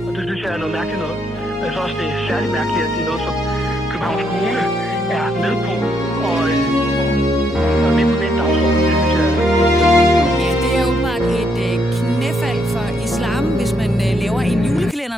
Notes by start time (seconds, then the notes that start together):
Already playing: A#1 A#2 G#3 C#4 F4 A#4 F5
0.43 G#1 G#2 G#3 D#4 G#4 C5 D#5
0.91 A#3
1.38 G#4 F5 G#5
2.27 G#3 C4 F4 A#4 D#5 A#5
2.71 D#4
3.15 C2 G#4 G#5
4.03 A#1 A#2 G3 G4 C#5 G5
4.48 F3
4.92 G3 G4 C5
5.35 G#3 F4 F5
5.78 G#3 A#3 C#4 F4 A#4 C#5
5.82 A#4
6.24 D#5
6.66 C#2 A#3 F4 C#5
7.10 G#3
7.54 D#2 G3 A#3 D#4 A#4
7.99 G4
8.46 D#4 C5 D#5
9.34 G3 F4 A#4 F5
9.79 D#4
10.25 C2 F3 C4 F4 C5
11.18 A#1 A#2 F3 A#3 F4 A#4 C#5
11.36 A#2
11.43 A#2
11.52 A#2
11.70 A#2
11.76 A#2
11.85 A#2
12.14 C#3
12.26 A#2
12.33 A#2
12.42 A#2
12.49 A#2
12.56 A#2
12.64 A#2
12.71 A#2
12.79 A#2
12.86 A#2
12.94 A#2
13.03 A#2
13.09 A#2 G3 G#3 F4 C#5
13.18 A#2
13.26 A#2
13.34 A#2
13.43 A#2
13.50 A#2
13.58 A#2
13.65 A#2
13.73 A#2
13.80 A#2
13.89 A#2
13.97 A#2
14.04 A#2 G#3
14.13 A#2
14.21 A#2
14.29 A#2
14.36 A#2
14.44 A#2
14.52 A#2
14.60 A#2
14.68 A#2
14.76 A#2
14.85 A#2